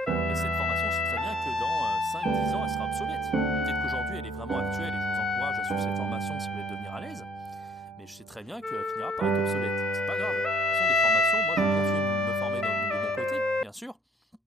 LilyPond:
<<
  \new Staff \with { instrumentName = "Clarinet" } { \time 4/4 \key g \major \tempo 4 = 52 e''4 a''4 g''4 fis''8. r16 | fis''4 g''2 r8 a'8 | b'4 e''4 d''4 e''16 d''16 c''8 | }
  \new Staff \with { instrumentName = "Grand piano" } { \time 4/4 \key g \major <e, g b b'>2 <d, g d' b'>4 <d, a d' c''>4 | <g, g d' b'>4 <g, g d' b'>2. | <g, g d' g'>2 <g, g d' g'>2 | }
>>